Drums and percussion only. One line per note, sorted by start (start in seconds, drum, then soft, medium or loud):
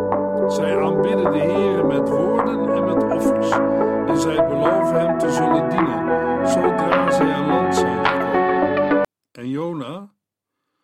0.13 clap medium
1.26 clap medium
2.40 clap medium
3.53 clap medium
4.66 clap medium
5.79 clap medium
6.93 clap medium
8.06 clap medium